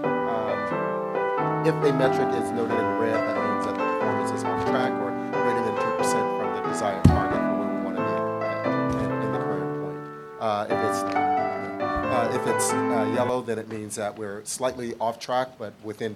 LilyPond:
<<
  \new Staff \with { instrumentName = "Grand piano" } { \time 6/8 \key e \minor \tempo 4. = 90 <g' b'>4 <b' d''>8 <a' c''>4 <g' b'>8 | <fis' a'>4 <e' gis'>8 <e' g'>4. | <g' b'>4 <c'' e''>8 <b' d''>4 <a' c''>8 | <g' b'>4 <fis' a'>8 <d' g'>4. |
\key g \major <g' b'>4 <a' c''>8 <g' b'>4 <fis' a'>8 | <e' gis'>4 <d' fis'>8 <b e'>4. | <a' c''>4 <c'' e''>8 <b' d''>4 <a' c''>8 | <fis' a'>2~ <fis' a'>8 r8 |
<g' d''>4 <a' fis''>8 <g' e''>4 <fis' d''>8 | c''16 b'16 g'16 a'16 b'16 g'16 <c' a'>4 b'16 c''16 | }
  \new Staff \with { instrumentName = "Grand piano" } { \clef bass \time 6/8 \key e \minor e,4. <e g g'>4. | <fis, dis a dis'>4. <g, g b>4. | g,4. <g b d'>4. | <a, fis a c'>4. <b, g b>4. |
\key g \major e,4. <e g b>4. | e,4. <e gis d'>4. | <a, e a e'>4. <c e a e'>4. | <d a d'>4. r4. |
g,8 g,8 g,8 g,8 g,8 g,8 | a,8 a,8 a,8 a,8 a,8 a,8 | }
>>